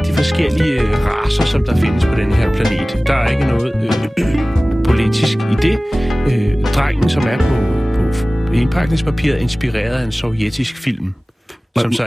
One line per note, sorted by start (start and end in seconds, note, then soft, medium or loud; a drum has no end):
0.00 0.44 E2 medium
0.00 0.63 B2 medium
0.00 0.63 G#3 medium
0.00 0.63 D4 medium
0.00 0.64 G#4 medium
0.00 0.17 D5 medium
0.00 muted clean electric guitar stroke soft
0.16 0.60 C5 medium
0.16 snare loud
0.16 closed hi-hat medium
0.32 0.46 B3 soft
0.32 0.46 D4 soft
0.32 0.47 G#4 medium
0.47 0.62 D2 medium
0.47 muted clean electric guitar stroke soft
0.47 closed hi-hat medium
0.60 0.80 B4 medium
0.60 muted clean electric guitar stroke soft
0.77 1.07 E1 medium
0.77 1.68 G#4 medium
0.77 muted clean electric guitar stroke soft
0.77 closed hi-hat medium
0.93 1.08 E3 medium
0.93 1.08 B3 medium
0.93 1.09 D4 medium
0.93 1.09 G#4 medium
1.09 muted clean electric guitar stroke soft
1.09 closed hi-hat medium
1.25 1.68 G#1 medium
1.39 1.55 E3 medium
1.39 1.55 B3 medium
1.39 1.55 D4 medium
1.39 1.54 G#4 medium
1.39 snare loud
1.39 closed hi-hat medium
1.55 muted clean electric guitar stroke soft
1.71 2.03 E2 medium
1.71 1.98 G#3 medium
1.71 1.98 B3 medium
1.71 1.99 D4 medium
1.71 1.99 F#4 medium
1.71 muted clean electric guitar stroke soft
1.71 closed hi-hat medium
1.82 1.88 E4 medium
1.82 2.01 G#4 medium
1.87 2.01 B3 soft
1.87 2.01 D4 soft
2.01 2.45 A1 medium
2.01 3.12 B2 medium
2.01 2.17 E3 medium
2.01 3.11 G3 medium
2.01 2.17 A3 medium
2.01 2.16 C#4 medium
2.01 3.12 C#4 medium
2.01 3.12 E4 medium
2.01 2.16 G4 medium
2.01 2.43 G4 medium
2.01 kick loud
2.01 closed hi-hat medium
2.17 muted clean electric guitar stroke soft
2.32 2.48 E3 medium
2.32 2.49 A3 medium
2.32 2.48 C#4 medium
2.32 2.47 G4 medium
2.32 kick medium
2.32 closed hi-hat medium
2.44 2.77 G1 loud
2.44 2.63 A4 medium
2.48 muted clean electric guitar stroke soft
2.64 3.05 C5 medium
2.64 snare loud
2.64 closed hi-hat medium
2.79 2.94 A3 soft
2.79 2.94 C#4 soft
2.79 2.95 G4 medium
2.94 3.26 A1 medium
2.94 muted clean electric guitar stroke soft
2.94 closed hi-hat medium
3.06 3.25 C#5 medium
3.10 muted clean electric guitar stroke soft
3.26 3.56 C#2 medium
3.26 4.19 C#5 loud
3.26 muted clean electric guitar stroke soft
3.26 closed hi-hat medium
3.41 3.56 E3 medium
3.41 3.56 A3 medium
3.41 3.57 C#4 medium
3.41 3.57 G4 medium
3.57 muted clean electric guitar stroke soft
3.57 closed hi-hat medium
3.74 4.04 A2 medium
3.89 4.06 E3 medium
3.89 4.06 A3 medium
3.89 4.06 C#4 medium
3.89 4.05 G4 medium
3.89 snare loud
3.89 closed hi-hat medium
4.06 muted clean electric guitar stroke medium
4.22 4.53 A1 medium
4.22 4.52 G3 medium
4.22 4.52 B3 medium
4.22 4.52 C#4 medium
4.22 4.52 E4 medium
4.22 muted clean electric guitar stroke soft
4.22 closed hi-hat medium
4.34 4.91 E4 medium
4.34 4.58 G4 medium
4.40 4.60 A3 soft
4.40 4.59 C#4 soft
4.55 4.87 A1 medium
4.55 5.75 G3 medium
4.55 5.76 B3 medium
4.55 5.76 C#4 medium
4.55 5.76 E4 medium
4.55 kick loud
4.55 closed hi-hat medium
4.71 muted clean electric guitar stroke soft
4.88 5.06 E3 medium
4.88 5.05 A3 medium
4.88 5.05 C#4 medium
4.88 5.04 G4 medium
4.88 5.54 G4 medium
4.88 kick medium
4.88 closed hi-hat medium
5.05 5.54 A2 medium
5.05 muted clean electric guitar stroke soft
5.23 snare medium
5.23 closed hi-hat medium
5.40 5.56 A3 soft
5.40 5.57 C#4 soft
5.40 5.57 G4 soft
5.57 5.74 B1 medium
5.57 6.99 G#4 medium
5.57 muted clean electric guitar stroke soft
5.57 closed hi-hat medium
5.75 muted clean electric guitar stroke soft
5.92 6.26 E1 medium
5.92 6.88 G#3 medium
5.92 6.89 B3 medium
5.92 6.89 D4 medium
5.92 6.89 F#4 medium
5.92 muted clean electric guitar stroke soft
5.92 closed hi-hat medium
6.10 6.27 E3 medium
6.10 6.28 B3 medium
6.10 6.28 D4 medium
6.10 6.28 G#4 medium
6.28 muted clean electric guitar stroke soft
6.28 closed hi-hat medium
6.47 6.98 G#1 medium
6.64 6.84 E3 medium
6.64 6.84 B3 medium
6.64 6.84 D4 medium
6.64 6.83 G#4 medium
6.64 snare medium
6.84 muted clean electric guitar stroke medium
7.02 7.20 E2 medium
7.02 7.36 G#3 medium
7.02 7.36 B3 medium
7.02 7.36 D4 medium
7.02 7.36 F#4 medium
7.02 muted clean electric guitar stroke soft
7.02 mid tom medium
7.20 7.39 B3 medium
7.20 7.40 D4 medium
7.20 7.40 G#4 medium
7.20 floor tom medium
7.37 10.59 A1 medium
7.37 10.88 E3 medium
7.37 10.56 G3 medium
7.37 10.58 B3 medium
7.37 10.91 B3 medium
7.37 10.58 A4 medium
7.37 kick medium
7.37 crash medium
7.42 10.61 C#4 medium
7.42 10.93 C#4 medium
7.42 10.63 E4 medium
7.42 10.95 G4 medium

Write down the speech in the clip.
de forskellige øh, raser, som der findes på den her planet. Der er ikke noget øh, politisk i det. Øh, drengen, som er på, øh, på indpakningspapiret, er inspireret af en sovjetisk film, må- som så